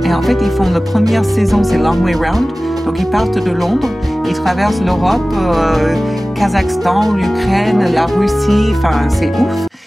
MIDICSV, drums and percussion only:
0, 0, Header, 1, 2, 480
1, 0, Start_track
1, 0, Tempo, 424328
1, 1678, Time_signature, 4, 2, 24, 8
1, 10945, End_track
2, 0, Start_track
2, 0, Title_t, "Drums"
2, 6, Note_on_c, 9, 38, 24
2, 119, Note_off_c, 9, 38, 0
2, 246, Note_on_c, 9, 37, 56
2, 246, Note_on_c, 9, 38, 24
2, 359, Note_off_c, 9, 37, 0
2, 359, Note_off_c, 9, 38, 0
2, 480, Note_on_c, 9, 36, 21
2, 481, Note_on_c, 9, 38, 23
2, 593, Note_off_c, 9, 36, 0
2, 594, Note_off_c, 9, 38, 0
2, 718, Note_on_c, 9, 36, 53
2, 719, Note_on_c, 9, 38, 22
2, 832, Note_off_c, 9, 36, 0
2, 832, Note_off_c, 9, 38, 0
2, 958, Note_on_c, 9, 38, 24
2, 1071, Note_off_c, 9, 38, 0
2, 1196, Note_on_c, 9, 37, 66
2, 1196, Note_on_c, 9, 38, 24
2, 1309, Note_off_c, 9, 37, 0
2, 1309, Note_off_c, 9, 38, 0
2, 1434, Note_on_c, 9, 38, 24
2, 1435, Note_on_c, 9, 36, 27
2, 1547, Note_off_c, 9, 38, 0
2, 1548, Note_off_c, 9, 36, 0
2, 1674, Note_on_c, 9, 36, 54
2, 1674, Note_on_c, 9, 38, 23
2, 1787, Note_off_c, 9, 36, 0
2, 1787, Note_off_c, 9, 38, 0
2, 1913, Note_on_c, 9, 37, 58
2, 1913, Note_on_c, 9, 38, 25
2, 2026, Note_off_c, 9, 37, 0
2, 2026, Note_off_c, 9, 38, 0
2, 2151, Note_on_c, 9, 38, 24
2, 2264, Note_off_c, 9, 38, 0
2, 2390, Note_on_c, 9, 38, 23
2, 2392, Note_on_c, 9, 36, 25
2, 2503, Note_off_c, 9, 38, 0
2, 2505, Note_off_c, 9, 36, 0
2, 2632, Note_on_c, 9, 36, 54
2, 2632, Note_on_c, 9, 37, 52
2, 2632, Note_on_c, 9, 38, 21
2, 2745, Note_off_c, 9, 36, 0
2, 2746, Note_off_c, 9, 37, 0
2, 2746, Note_off_c, 9, 38, 0
2, 2871, Note_on_c, 9, 38, 23
2, 2984, Note_off_c, 9, 38, 0
2, 3111, Note_on_c, 9, 38, 26
2, 3224, Note_off_c, 9, 38, 0
2, 3349, Note_on_c, 9, 38, 25
2, 3352, Note_on_c, 9, 36, 25
2, 3462, Note_off_c, 9, 38, 0
2, 3465, Note_off_c, 9, 36, 0
2, 3591, Note_on_c, 9, 37, 54
2, 3591, Note_on_c, 9, 38, 21
2, 3593, Note_on_c, 9, 36, 49
2, 3704, Note_off_c, 9, 37, 0
2, 3704, Note_off_c, 9, 38, 0
2, 3706, Note_off_c, 9, 36, 0
2, 3830, Note_on_c, 9, 38, 23
2, 3943, Note_off_c, 9, 38, 0
2, 4070, Note_on_c, 9, 37, 58
2, 4070, Note_on_c, 9, 38, 23
2, 4183, Note_off_c, 9, 37, 0
2, 4183, Note_off_c, 9, 38, 0
2, 4313, Note_on_c, 9, 36, 22
2, 4313, Note_on_c, 9, 38, 23
2, 4426, Note_off_c, 9, 36, 0
2, 4427, Note_off_c, 9, 38, 0
2, 4552, Note_on_c, 9, 38, 22
2, 4554, Note_on_c, 9, 36, 55
2, 4665, Note_off_c, 9, 38, 0
2, 4667, Note_off_c, 9, 36, 0
2, 4796, Note_on_c, 9, 38, 25
2, 4909, Note_off_c, 9, 38, 0
2, 5036, Note_on_c, 9, 37, 60
2, 5036, Note_on_c, 9, 38, 24
2, 5149, Note_off_c, 9, 37, 0
2, 5149, Note_off_c, 9, 38, 0
2, 5277, Note_on_c, 9, 36, 23
2, 5282, Note_on_c, 9, 38, 24
2, 5390, Note_off_c, 9, 36, 0
2, 5395, Note_off_c, 9, 38, 0
2, 5518, Note_on_c, 9, 36, 53
2, 5523, Note_on_c, 9, 38, 20
2, 5631, Note_off_c, 9, 36, 0
2, 5636, Note_off_c, 9, 38, 0
2, 5761, Note_on_c, 9, 37, 59
2, 5761, Note_on_c, 9, 38, 24
2, 5874, Note_off_c, 9, 37, 0
2, 5874, Note_off_c, 9, 38, 0
2, 6007, Note_on_c, 9, 38, 23
2, 6120, Note_off_c, 9, 38, 0
2, 6239, Note_on_c, 9, 36, 25
2, 6240, Note_on_c, 9, 38, 24
2, 6352, Note_off_c, 9, 36, 0
2, 6353, Note_off_c, 9, 38, 0
2, 6478, Note_on_c, 9, 36, 51
2, 6480, Note_on_c, 9, 37, 55
2, 6480, Note_on_c, 9, 38, 23
2, 6592, Note_off_c, 9, 36, 0
2, 6593, Note_off_c, 9, 37, 0
2, 6593, Note_off_c, 9, 38, 0
2, 6719, Note_on_c, 9, 38, 24
2, 6832, Note_off_c, 9, 38, 0
2, 6962, Note_on_c, 9, 38, 24
2, 7075, Note_off_c, 9, 38, 0
2, 7199, Note_on_c, 9, 36, 26
2, 7202, Note_on_c, 9, 38, 25
2, 7312, Note_off_c, 9, 36, 0
2, 7315, Note_off_c, 9, 38, 0
2, 7439, Note_on_c, 9, 36, 48
2, 7440, Note_on_c, 9, 37, 52
2, 7440, Note_on_c, 9, 38, 22
2, 7552, Note_off_c, 9, 36, 0
2, 7553, Note_off_c, 9, 37, 0
2, 7553, Note_off_c, 9, 38, 0
2, 7685, Note_on_c, 9, 38, 23
2, 7798, Note_off_c, 9, 38, 0
2, 7927, Note_on_c, 9, 37, 56
2, 7927, Note_on_c, 9, 38, 23
2, 8040, Note_off_c, 9, 37, 0
2, 8040, Note_off_c, 9, 38, 0
2, 8163, Note_on_c, 9, 36, 23
2, 8170, Note_on_c, 9, 38, 22
2, 8276, Note_off_c, 9, 36, 0
2, 8283, Note_off_c, 9, 38, 0
2, 8403, Note_on_c, 9, 36, 52
2, 8408, Note_on_c, 9, 38, 21
2, 8516, Note_off_c, 9, 36, 0
2, 8521, Note_off_c, 9, 38, 0
2, 8647, Note_on_c, 9, 38, 22
2, 8760, Note_off_c, 9, 38, 0
2, 8882, Note_on_c, 9, 37, 59
2, 8882, Note_on_c, 9, 38, 24
2, 8996, Note_off_c, 9, 37, 0
2, 8996, Note_off_c, 9, 38, 0
2, 9121, Note_on_c, 9, 36, 25
2, 9123, Note_on_c, 9, 38, 24
2, 9234, Note_off_c, 9, 36, 0
2, 9236, Note_off_c, 9, 38, 0
2, 9360, Note_on_c, 9, 38, 20
2, 9361, Note_on_c, 9, 36, 55
2, 9473, Note_off_c, 9, 38, 0
2, 9474, Note_off_c, 9, 36, 0
2, 9603, Note_on_c, 9, 37, 61
2, 9603, Note_on_c, 9, 38, 22
2, 9716, Note_off_c, 9, 37, 0
2, 9716, Note_off_c, 9, 38, 0
2, 9843, Note_on_c, 9, 38, 20
2, 9956, Note_off_c, 9, 38, 0
2, 10080, Note_on_c, 9, 36, 22
2, 10082, Note_on_c, 9, 38, 22
2, 10193, Note_off_c, 9, 36, 0
2, 10195, Note_off_c, 9, 38, 0
2, 10320, Note_on_c, 9, 36, 53
2, 10322, Note_on_c, 9, 37, 57
2, 10322, Note_on_c, 9, 38, 21
2, 10433, Note_off_c, 9, 36, 0
2, 10435, Note_off_c, 9, 37, 0
2, 10435, Note_off_c, 9, 38, 0
2, 10559, Note_on_c, 9, 38, 22
2, 10672, Note_off_c, 9, 38, 0
2, 10797, Note_on_c, 9, 38, 24
2, 10910, Note_off_c, 9, 38, 0
2, 10945, End_track
0, 0, End_of_file